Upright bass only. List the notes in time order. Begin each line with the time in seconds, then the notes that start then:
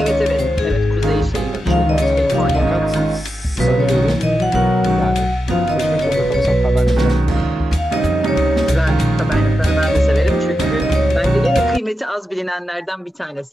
Already playing: C#2
0.70 G#1
1.55 muted upright bass stroke
1.66 C#2
2.30 C2
2.62 G#1
3.58 B1
4.20 A#1
4.53 B1
5.48 F#1
6.24 B1
6.34 C2
6.44 B1
7.40 C#2
7.60 muted upright bass stroke
7.71 D#2
8.03 F2
8.35 C#2
8.68 C2
8.99 A#1
9.32 G#1
9.62 D#2
9.95 C#2
10.27 F2
10.59 D#2
10.70 C#2
10.81 C2
10.90 C#2
11.23 B1
11.55 D#2